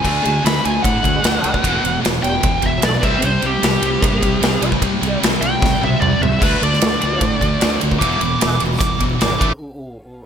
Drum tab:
CC |x---------------|----------------|----------------|----------------|
RD |--x-x-x-x-x-x-x-|x-x-x-x-x-x-x-x-|x-x-x-x-x-x-x-x-|x-x-x-x---------|
SD |----o-------o---|----o-------o---|----o-------o---|----o---o-------|
T1 |----------------|----------------|----------------|----------o-----|
T2 |----------------|----------------|----------------|------------o---|
FT |----------------|----------------|----------------|--------------o-|
BD |o-------o-o----o|o-------o-o---o-|--------o-o----o|o-------o-------|

CC |x---------------|----------------|
RD |--x-x-x-x-x-x-x-|x-x-x-x-x-x-x-x-|
SD |---oo-------o---|----o-------o---|
T1 |----------------|----------------|
T2 |----------------|----------------|
FT |----------------|----------------|
BD |o-------o-o----o|o-------o-o---o-|